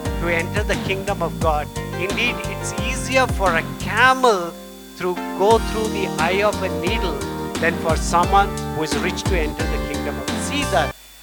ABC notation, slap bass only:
X:1
M:4/4
L:1/8
Q:1/4=88
K:Eblyd
V:1 name="Slap bass" clef=bass
G,,,2 G,,, A,,, G,,, G,,, A,,, G,,, | F,,,2 F,,, G,,, z4 | E,,2 E,, F,, E,, E,, F,, C,, | D,,2 D,, E,, D,, D,, F,, C,, |]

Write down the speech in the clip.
to enter the kingdom of God. Indeed, it's easier for a camel to go through the eye of a needle than for someone who is rich to enter the kingdom of see the